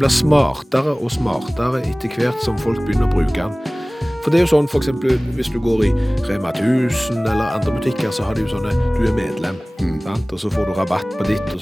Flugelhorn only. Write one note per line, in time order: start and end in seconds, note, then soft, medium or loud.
1.15 1.53 F#4 medium
1.51 1.89 E4 medium
1.88 2.25 G4 medium
2.23 2.47 A4 medium
2.46 2.60 G4 medium
2.59 2.94 G#4 medium
2.95 3.33 F#4 medium
3.31 3.68 E4 medium
3.67 3.91 F#4 medium
3.90 4.97 A#4 loud
5.84 6.09 B4 medium
6.07 6.22 C5 medium
6.20 6.44 D5 medium
6.43 6.80 E5 medium
6.79 6.91 C5 medium
6.93 7.13 D5 loud
7.16 7.30 E5 loud
7.29 7.53 G#5 loud
7.51 7.64 E5 medium
7.65 7.89 D5 medium
7.87 8.03 C5 medium
8.01 8.25 B4 loud
8.24 8.39 D5 medium
8.37 10.17 B4 loud
10.55 10.74 D5 loud
10.77 10.92 C5 medium
10.91 11.15 B4 loud
11.14 11.54 D5 loud